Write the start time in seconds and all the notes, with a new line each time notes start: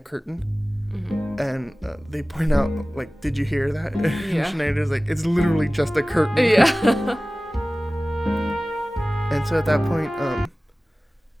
0.38 G#1
1.09 G#3 C4 D#4 A#4
1.82 D#2
2.53 D#2 G#3 C4 D#4 A#4
3.24 G#1
3.94 G#3 C#4 F4 G#4
4.66 G#1
5.37 G#1 G#3 C#4 F4 G#4
5.77 F4
6.10 G#1 G#4
6.59 G4
6.82 G#3 C4 D#4 A#4
7.07 G#4
7.54 D#2 A#4
7.92 A#4
8.25 G#3 C4 D#4 A#4
8.90 A#4
8.96 G#1 G#4
9.66 G#2 C#3 F3 G#3 C#4 F4 G4
10.05 F4
10.37 G#1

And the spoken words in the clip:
curtain, Mhm. and uh, they point out like, "Did you hear that?" And Yeah. Schneider's like, "It's literally just a curtain." Yeah. And so at that point, um,